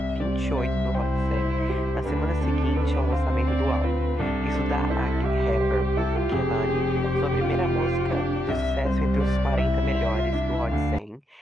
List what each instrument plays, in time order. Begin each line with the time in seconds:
Already playing: upright piano C2, double bass C2, violin E5
0.20 cello G3, upright piano C4, violin D5
0.57 upright piano C5, violin E5
0.94 cello E4, violin C5, upright piano G5
1.32 upright piano C5
1.69 upright piano G4
2.04 double bass D2, upright piano D2, cello D4, violin B4
2.41 upright piano C4, violin A4
2.76 upright piano A4, violin B4
3.11 cello C4, violin C5, upright piano F5
3.48 upright piano C5, violin D5
3.83 upright piano F4, violin B4
4.18 double bass C2, upright piano C2, cello D4, violin A4
4.55 upright piano C4
4.90 cello E4, upright piano C5
5.25 cello G4, violin G4, upright piano E5
5.60 upright piano C5
5.97 upright piano E4, cello A4
6.16 cello F4
6.31 double bass F1, upright piano F2, cello G#4
6.69 upright piano C4
7.03 cello G4, upright piano C5
7.41 cello F4, upright piano F5
7.76 upright piano C5
8.12 cello D4, upright piano F4
8.48 upright piano C2, double bass C2, violin E5
8.84 cello G3, upright piano C4, violin C5
9.20 upright piano C5, violin D5
9.58 cello E4, violin E5, upright piano E5
9.95 upright piano C5
10.13 cello F4
10.32 cello D4, upright piano E4
10.54 cello E4
10.71 double bass D2, upright piano D2, cello D4, violin F5